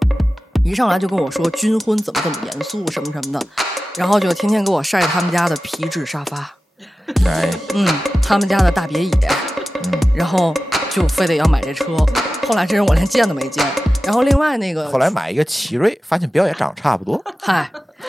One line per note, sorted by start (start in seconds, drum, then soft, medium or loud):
0.02 kick loud
0.02 closed hi-hat medium
0.11 cross-stick soft
0.20 kick medium
0.20 closed hi-hat soft
0.38 closed hi-hat medium
0.56 kick medium
0.56 closed hi-hat medium
0.73 closed hi-hat medium
0.91 cross-stick soft
0.91 closed hi-hat medium
1.09 closed hi-hat medium
1.18 cross-stick soft
1.27 closed hi-hat medium
1.36 cross-stick medium
1.45 kick loud
1.45 closed hi-hat medium
1.54 cross-stick soft
1.63 closed hi-hat soft
1.80 closed hi-hat medium
1.98 closed hi-hat medium
2.16 clap loud
2.16 closed hi-hat medium
2.34 closed hi-hat medium
2.43 kick medium
2.52 closed hi-hat medium
2.61 cross-stick soft
2.70 closed hi-hat medium
2.87 kick loud
2.87 closed hi-hat medium
2.96 cross-stick soft
3.05 closed hi-hat soft
3.23 closed hi-hat medium
3.41 kick loud
3.41 closed hi-hat medium
3.59 clap loud
3.59 closed hi-hat medium
3.77 cross-stick medium
3.77 closed hi-hat medium
3.95 closed hi-hat medium
4.04 cross-stick medium
4.13 closed hi-hat medium
4.22 cross-stick medium
4.30 kick loud
4.30 closed hi-hat medium
4.40 cross-stick soft
4.49 open hi-hat soft
4.66 closed hi-hat medium
4.84 closed hi-hat medium
5.02 clap loud
5.02 closed hi-hat medium
5.20 closed hi-hat medium
5.29 kick medium
5.38 closed hi-hat medium
5.47 cross-stick soft
5.47 open hi-hat medium
5.56 closed hi-hat medium
5.73 kick loud
5.73 closed hi-hat medium
5.83 cross-stick soft
5.92 open hi-hat soft
6.09 open hi-hat soft
6.27 kick loud
6.27 closed hi-hat medium
6.36 open hi-hat soft
7.16 kick loud
7.16 closed hi-hat medium
7.16 crash loud
7.26 cross-stick medium
7.35 open hi-hat soft
7.43 cross-stick medium
7.52 closed hi-hat medium
7.70 cross-stick medium
7.70 closed hi-hat medium
7.88 cross-stick medium
7.88 clap loud
7.88 closed hi-hat medium
8.06 cross-stick medium
8.06 closed hi-hat medium
8.15 kick medium
8.23 closed hi-hat medium
8.32 cross-stick medium
8.41 closed hi-hat medium
8.50 cross-stick medium
8.59 kick loud
8.59 closed hi-hat medium
8.68 cross-stick medium
8.77 open hi-hat soft
8.95 cross-stick medium
8.95 open hi-hat soft
9.13 kick loud
9.13 cross-stick medium
9.13 closed hi-hat medium
9.22 open hi-hat soft
9.30 cross-stick medium
9.30 clap loud
9.30 closed hi-hat medium
9.48 closed hi-hat medium
9.57 cross-stick medium
9.66 closed hi-hat medium
9.75 cross-stick medium
9.84 closed hi-hat medium
9.93 cross-stick medium
10.02 kick loud
10.02 closed hi-hat medium
10.20 cross-stick medium
10.20 open hi-hat soft
10.38 cross-stick medium
10.38 closed hi-hat medium
10.56 cross-stick medium
10.56 closed hi-hat medium
10.73 clap loud
10.73 closed hi-hat medium
10.82 cross-stick medium
10.91 closed hi-hat medium
11.00 kick medium
11.00 cross-stick medium
11.09 closed hi-hat medium
11.18 cross-stick medium
11.18 open hi-hat medium
11.27 closed hi-hat medium
11.45 kick loud
11.45 cross-stick soft
11.45 closed hi-hat medium
11.63 cross-stick soft
11.63 open hi-hat soft
11.81 cross-stick medium
11.81 open hi-hat soft
11.98 kick loud
11.98 closed hi-hat medium
12.08 cross-stick soft
12.08 open hi-hat soft
12.16 clap loud
12.16 closed hi-hat medium
12.25 cross-stick soft
12.34 closed hi-hat medium
12.43 cross-stick medium
12.52 closed hi-hat medium
12.70 cross-stick medium
12.70 closed hi-hat medium
12.88 kick loud
12.88 closed hi-hat medium
12.97 cross-stick medium
13.06 open hi-hat soft
13.15 cross-stick medium
13.23 closed hi-hat medium
13.41 cross-stick medium
13.41 closed hi-hat medium
13.59 cross-stick soft
13.59 clap loud
13.59 closed hi-hat medium
13.77 cross-stick medium
13.77 closed hi-hat medium
13.86 kick medium
13.95 closed hi-hat medium
14.04 cross-stick soft
14.04 open hi-hat medium
14.13 closed hi-hat medium
14.22 cross-stick medium
14.31 kick loud
14.31 closed hi-hat medium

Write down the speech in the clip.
一上来就跟我说军婚怎么怎么严肃什么什么的，然后就天天给我晒他们家的皮质沙发，哎，嗯，他们家的大别野，嗯，然后就非得要买这车。后来这人我连见都没见，然后另外那个后来买一个奇瑞，发现表也长得差不多， 嗨，